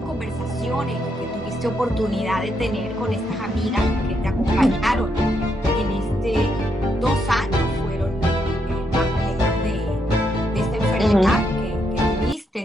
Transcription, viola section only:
0, 0, Header, 1, 2, 480
1, 0, Start_track
1, 0, Key_signature, -1, "minor"
1, 0, Tempo, 468750
1, 25, Time_signature, 4, 2, 24, 8
1, 12621, End_track
2, 0, Start_track
2, 0, Title_t, "Viola section"
2, 0, Program_c, 0, 48
2, 0, Note_on_c, 0, 67, 41
2, 22, Note_on_c, 0, 59, 53
2, 1904, Note_off_c, 0, 67, 0
2, 1943, Note_off_c, 0, 59, 0
2, 1947, Note_on_c, 0, 69, 45
2, 1950, Note_on_c, 0, 57, 47
2, 3627, Note_off_c, 0, 69, 0
2, 3628, Note_off_c, 0, 57, 0
2, 3866, Note_on_c, 0, 65, 84
2, 4089, Note_off_c, 0, 65, 0
2, 4582, Note_on_c, 0, 65, 80
2, 4807, Note_off_c, 0, 65, 0
2, 4826, Note_on_c, 0, 65, 62
2, 4908, Note_off_c, 0, 65, 0
2, 5064, Note_on_c, 0, 65, 68
2, 5146, Note_off_c, 0, 65, 0
2, 5297, Note_on_c, 0, 65, 87
2, 5524, Note_off_c, 0, 65, 0
2, 5543, Note_on_c, 0, 65, 67
2, 5625, Note_off_c, 0, 65, 0
2, 5774, Note_on_c, 0, 62, 83
2, 6002, Note_off_c, 0, 62, 0
2, 6505, Note_on_c, 0, 62, 82
2, 6728, Note_off_c, 0, 62, 0
2, 6739, Note_on_c, 0, 62, 74
2, 6821, Note_off_c, 0, 62, 0
2, 6988, Note_on_c, 0, 62, 60
2, 7070, Note_off_c, 0, 62, 0
2, 7227, Note_on_c, 0, 62, 81
2, 7449, Note_off_c, 0, 62, 0
2, 7465, Note_on_c, 0, 62, 66
2, 7547, Note_off_c, 0, 62, 0
2, 7706, Note_on_c, 0, 64, 87
2, 7929, Note_off_c, 0, 64, 0
2, 8431, Note_on_c, 0, 64, 102
2, 8651, Note_off_c, 0, 64, 0
2, 8675, Note_on_c, 0, 64, 64
2, 8757, Note_off_c, 0, 64, 0
2, 8910, Note_on_c, 0, 64, 63
2, 8992, Note_off_c, 0, 64, 0
2, 9155, Note_on_c, 0, 64, 98
2, 9373, Note_off_c, 0, 64, 0
2, 9390, Note_on_c, 0, 64, 72
2, 9472, Note_off_c, 0, 64, 0
2, 9636, Note_on_c, 0, 64, 91
2, 9854, Note_off_c, 0, 64, 0
2, 10350, Note_on_c, 0, 64, 98
2, 10571, Note_off_c, 0, 64, 0
2, 10595, Note_on_c, 0, 64, 74
2, 10677, Note_off_c, 0, 64, 0
2, 10831, Note_on_c, 0, 64, 75
2, 10913, Note_off_c, 0, 64, 0
2, 11075, Note_on_c, 0, 64, 92
2, 11293, Note_off_c, 0, 64, 0
2, 11316, Note_on_c, 0, 64, 75
2, 11398, Note_off_c, 0, 64, 0
2, 11562, Note_on_c, 0, 65, 100
2, 11777, Note_off_c, 0, 65, 0
2, 12280, Note_on_c, 0, 65, 92
2, 12496, Note_off_c, 0, 65, 0
2, 12524, Note_on_c, 0, 65, 64
2, 12605, Note_off_c, 0, 65, 0
2, 12621, End_track
0, 0, End_of_file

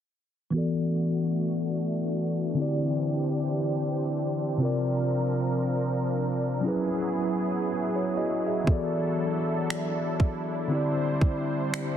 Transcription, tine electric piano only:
0, 0, Header, 1, 2, 480
1, 0, Start_track
1, 0, Key_signature, 1, "minor"
1, 0, Tempo, 1016949
1, 254, Time_signature, 4, 2, 24, 8
1, 5648, End_track
2, 0, Start_track
2, 0, Title_t, "Tine electric piano"
2, 0, Program_c, 0, 4
2, 238, Note_on_c, 0, 52, 67
2, 246, Note_on_c, 0, 59, 63
2, 256, Note_on_c, 0, 66, 59
2, 265, Note_on_c, 0, 69, 62
2, 274, Note_on_c, 0, 74, 78
2, 343, Control_c, 0, 64, 127
2, 1187, Note_off_c, 0, 52, 0
2, 1191, Note_off_c, 0, 59, 0
2, 1196, Note_off_c, 0, 66, 0
2, 1199, Note_on_c, 0, 50, 65
2, 1201, Note_off_c, 0, 69, 0
2, 1205, Note_off_c, 0, 74, 0
2, 1209, Note_on_c, 0, 60, 64
2, 1217, Note_on_c, 0, 64, 60
2, 1221, Control_c, 0, 64, 0
2, 1226, Note_on_c, 0, 67, 60
2, 1234, Note_on_c, 0, 74, 78
2, 1311, Control_c, 0, 64, 127
2, 2148, Note_off_c, 0, 50, 0
2, 2152, Note_off_c, 0, 60, 0
2, 2157, Note_off_c, 0, 64, 0
2, 2159, Note_on_c, 0, 48, 67
2, 2161, Note_off_c, 0, 67, 0
2, 2165, Note_off_c, 0, 74, 0
2, 2168, Note_on_c, 0, 60, 62
2, 2177, Note_on_c, 0, 65, 61
2, 2180, Control_c, 0, 64, 0
2, 2185, Note_on_c, 0, 70, 64
2, 2195, Note_on_c, 0, 74, 77
2, 2256, Control_c, 0, 64, 127
2, 3108, Note_off_c, 0, 48, 0
2, 3112, Note_off_c, 0, 60, 0
2, 3117, Note_off_c, 0, 65, 0
2, 3119, Note_on_c, 0, 54, 67
2, 3121, Note_off_c, 0, 70, 0
2, 3125, Note_off_c, 0, 74, 0
2, 3127, Note_on_c, 0, 61, 64
2, 3136, Note_on_c, 0, 64, 66
2, 3141, Control_c, 0, 64, 0
2, 3145, Note_on_c, 0, 68, 66
2, 3154, Note_on_c, 0, 71, 77
2, 3235, Control_c, 0, 64, 127
2, 3606, Note_off_c, 0, 64, 0
2, 3610, Note_off_c, 0, 68, 0
2, 3615, Note_off_c, 0, 71, 0
2, 3756, Note_on_c, 0, 73, 58
2, 3758, Note_on_c, 0, 64, 51
2, 3850, Note_off_c, 0, 73, 0
2, 3851, Note_off_c, 0, 64, 0
2, 3857, Note_on_c, 0, 75, 66
2, 3860, Note_on_c, 0, 66, 57
2, 3988, Note_off_c, 0, 75, 0
2, 3989, Note_off_c, 0, 66, 0
2, 3996, Note_on_c, 0, 76, 61
2, 3999, Note_on_c, 0, 68, 52
2, 4068, Note_off_c, 0, 54, 0
2, 4072, Note_off_c, 0, 61, 0
2, 4078, Note_on_c, 0, 52, 65
2, 4088, Note_on_c, 0, 59, 64
2, 4097, Note_on_c, 0, 66, 66
2, 4101, Control_c, 0, 64, 0
2, 4106, Note_on_c, 0, 69, 64
2, 4115, Note_on_c, 0, 74, 78
2, 4185, Control_c, 0, 64, 127
2, 4223, Note_off_c, 0, 76, 0
2, 4224, Note_off_c, 0, 68, 0
2, 5027, Note_off_c, 0, 52, 0
2, 5032, Note_off_c, 0, 59, 0
2, 5037, Note_off_c, 0, 66, 0
2, 5039, Note_on_c, 0, 50, 70
2, 5041, Note_off_c, 0, 69, 0
2, 5045, Note_off_c, 0, 74, 0
2, 5048, Note_on_c, 0, 60, 67
2, 5057, Note_on_c, 0, 64, 65
2, 5060, Control_c, 0, 64, 0
2, 5066, Note_on_c, 0, 67, 64
2, 5075, Note_on_c, 0, 74, 75
2, 5150, Control_c, 0, 64, 127
2, 5648, Note_off_c, 0, 50, 0
2, 5648, Note_off_c, 0, 60, 0
2, 5648, Note_off_c, 0, 64, 0
2, 5648, Note_off_c, 0, 67, 0
2, 5648, Note_off_c, 0, 74, 0
2, 5648, End_track
0, 0, End_of_file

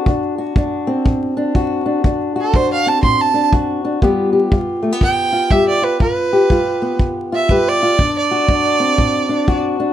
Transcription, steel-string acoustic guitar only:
0, 0, Header, 1, 2, 480
1, 0, Start_track
1, 0, Tempo, 495868
1, 56, Time_signature, 4, 2, 24, 8
1, 9608, End_track
2, 0, Start_track
2, 0, Title_t, "Steel-string acoustic guitar"
2, 0, Program_c, 0, 25
2, 0, Note_on_c, 0, 60, 54
2, 0, Note_on_c, 0, 66, 65
2, 68, Note_on_c, 0, 50, 66
2, 76, Note_on_c, 0, 62, 53
2, 97, Note_off_c, 0, 60, 0
2, 367, Note_off_c, 0, 66, 0
2, 371, Note_on_c, 0, 66, 54
2, 505, Note_off_c, 0, 50, 0
2, 542, Note_on_c, 0, 54, 65
2, 545, Note_off_c, 0, 62, 0
2, 549, Note_on_c, 0, 62, 60
2, 844, Note_on_c, 0, 60, 56
2, 982, Note_off_c, 0, 54, 0
2, 1018, Note_on_c, 0, 45, 64
2, 1321, Note_off_c, 0, 62, 0
2, 1325, Note_on_c, 0, 62, 67
2, 1460, Note_off_c, 0, 45, 0
2, 1495, Note_off_c, 0, 66, 0
2, 1501, Note_on_c, 0, 54, 52
2, 1506, Note_on_c, 0, 66, 63
2, 1794, Note_off_c, 0, 62, 0
2, 1797, Note_on_c, 0, 62, 51
2, 1941, Note_off_c, 0, 54, 0
2, 1959, Note_off_c, 0, 60, 0
2, 1977, Note_on_c, 0, 50, 59
2, 1978, Note_off_c, 0, 62, 0
2, 1982, Note_on_c, 0, 62, 59
2, 2270, Note_off_c, 0, 66, 0
2, 2282, Note_on_c, 0, 66, 57
2, 2419, Note_off_c, 0, 50, 0
2, 2463, Note_on_c, 0, 54, 54
2, 2465, Note_off_c, 0, 62, 0
2, 2469, Note_on_c, 0, 62, 55
2, 2770, Note_on_c, 0, 60, 46
2, 2903, Note_off_c, 0, 54, 0
2, 2933, Note_on_c, 0, 45, 60
2, 3229, Note_off_c, 0, 62, 0
2, 3233, Note_on_c, 0, 62, 61
2, 3377, Note_off_c, 0, 45, 0
2, 3407, Note_off_c, 0, 66, 0
2, 3413, Note_on_c, 0, 54, 61
2, 3419, Note_on_c, 0, 66, 63
2, 3719, Note_off_c, 0, 62, 0
2, 3723, Note_on_c, 0, 62, 59
2, 3857, Note_off_c, 0, 54, 0
2, 3882, Note_off_c, 0, 60, 0
2, 3890, Note_on_c, 0, 43, 66
2, 3896, Note_on_c, 0, 55, 56
2, 3897, Note_off_c, 0, 66, 0
2, 3900, Note_off_c, 0, 62, 0
2, 3900, Note_on_c, 0, 59, 59
2, 3904, Note_on_c, 0, 65, 55
2, 3909, Note_on_c, 0, 67, 60
2, 4185, Note_off_c, 0, 67, 0
2, 4189, Note_on_c, 0, 67, 53
2, 4335, Note_off_c, 0, 43, 0
2, 4367, Note_off_c, 0, 55, 0
2, 4371, Note_on_c, 0, 55, 58
2, 4374, Note_off_c, 0, 65, 0
2, 4378, Note_on_c, 0, 65, 55
2, 4666, Note_off_c, 0, 59, 0
2, 4670, Note_on_c, 0, 57, 58
2, 4766, Note_off_c, 0, 57, 0
2, 4766, Note_on_c, 0, 59, 44
2, 4816, Note_off_c, 0, 55, 0
2, 4863, Note_on_c, 0, 50, 59
2, 5143, Note_off_c, 0, 65, 0
2, 5155, Note_on_c, 0, 65, 61
2, 5301, Note_off_c, 0, 50, 0
2, 5333, Note_off_c, 0, 67, 0
2, 5342, Note_on_c, 0, 55, 62
2, 5348, Note_on_c, 0, 67, 60
2, 5623, Note_off_c, 0, 65, 0
2, 5634, Note_on_c, 0, 65, 54
2, 5781, Note_off_c, 0, 55, 0
2, 5794, Note_off_c, 0, 65, 0
2, 5799, Note_off_c, 0, 67, 0
2, 5816, Note_off_c, 0, 59, 0
2, 5819, Note_on_c, 0, 43, 71
2, 5824, Note_on_c, 0, 65, 54
2, 6125, Note_on_c, 0, 67, 59
2, 6260, Note_off_c, 0, 43, 0
2, 6291, Note_off_c, 0, 65, 0
2, 6300, Note_on_c, 0, 55, 60
2, 6303, Note_on_c, 0, 65, 60
2, 6600, Note_on_c, 0, 59, 55
2, 6740, Note_off_c, 0, 55, 0
2, 6780, Note_on_c, 0, 50, 58
2, 7074, Note_off_c, 0, 65, 0
2, 7089, Note_on_c, 0, 65, 68
2, 7220, Note_off_c, 0, 50, 0
2, 7261, Note_off_c, 0, 67, 0
2, 7269, Note_on_c, 0, 55, 65
2, 7276, Note_on_c, 0, 67, 62
2, 7560, Note_off_c, 0, 65, 0
2, 7575, Note_on_c, 0, 65, 65
2, 7705, Note_off_c, 0, 55, 0
2, 7717, Note_off_c, 0, 59, 0
2, 7723, Note_off_c, 0, 67, 0
2, 7724, Note_off_c, 0, 65, 0
2, 7740, Note_on_c, 0, 50, 72
2, 7748, Note_on_c, 0, 62, 55
2, 8046, Note_on_c, 0, 66, 54
2, 8180, Note_off_c, 0, 50, 0
2, 8216, Note_on_c, 0, 54, 63
2, 8219, Note_off_c, 0, 62, 0
2, 8223, Note_on_c, 0, 62, 57
2, 8516, Note_on_c, 0, 60, 52
2, 8659, Note_off_c, 0, 54, 0
2, 8692, Note_on_c, 0, 45, 65
2, 8982, Note_off_c, 0, 62, 0
2, 8994, Note_on_c, 0, 62, 57
2, 9136, Note_off_c, 0, 45, 0
2, 9164, Note_off_c, 0, 66, 0
2, 9169, Note_on_c, 0, 54, 66
2, 9176, Note_on_c, 0, 66, 66
2, 9472, Note_off_c, 0, 62, 0
2, 9483, Note_on_c, 0, 62, 58
2, 9608, Note_off_c, 0, 54, 0
2, 9608, Note_off_c, 0, 60, 0
2, 9608, Note_off_c, 0, 62, 0
2, 9608, Note_off_c, 0, 66, 0
2, 9608, End_track
0, 0, End_of_file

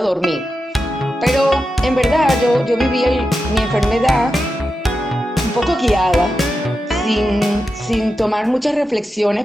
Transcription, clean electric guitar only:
0, 0, Header, 1, 2, 480
1, 0, Start_track
1, 0, Tempo, 512821
1, 704, Time_signature, 4, 2, 24, 8
1, 8342, End_track
2, 0, Start_track
2, 0, Title_t, "Clean electric guitar"
2, 0, Program_c, 0, 27
2, 225, Note_on_c, 0, 64, 91
2, 671, Note_off_c, 0, 64, 0
2, 706, Note_on_c, 0, 68, 104
2, 1422, Note_off_c, 0, 68, 0
2, 1425, Note_on_c, 0, 66, 96
2, 1900, Note_off_c, 0, 66, 0
2, 1904, Note_on_c, 0, 64, 88
2, 2127, Note_off_c, 0, 64, 0
2, 2143, Note_on_c, 0, 64, 91
2, 2625, Note_on_c, 0, 68, 100
2, 2637, Note_off_c, 0, 64, 0
2, 3340, Note_off_c, 0, 68, 0
2, 3344, Note_on_c, 0, 66, 94
2, 3820, Note_off_c, 0, 66, 0
2, 3823, Note_on_c, 0, 64, 87
2, 3888, Note_off_c, 0, 64, 0
2, 4062, Note_on_c, 0, 64, 85
2, 4543, Note_on_c, 0, 68, 97
2, 4557, Note_off_c, 0, 64, 0
2, 5260, Note_off_c, 0, 68, 0
2, 5264, Note_on_c, 0, 66, 91
2, 5739, Note_off_c, 0, 66, 0
2, 5742, Note_on_c, 0, 64, 81
2, 5966, Note_off_c, 0, 64, 0
2, 5984, Note_on_c, 0, 62, 83
2, 6463, Note_on_c, 0, 66, 91
2, 6478, Note_off_c, 0, 62, 0
2, 6930, Note_off_c, 0, 66, 0
2, 6941, Note_on_c, 0, 66, 88
2, 7424, Note_on_c, 0, 64, 82
2, 7437, Note_off_c, 0, 66, 0
2, 7870, Note_off_c, 0, 64, 0
2, 7903, Note_on_c, 0, 62, 71
2, 8238, Note_off_c, 0, 62, 0
2, 8342, End_track
0, 0, End_of_file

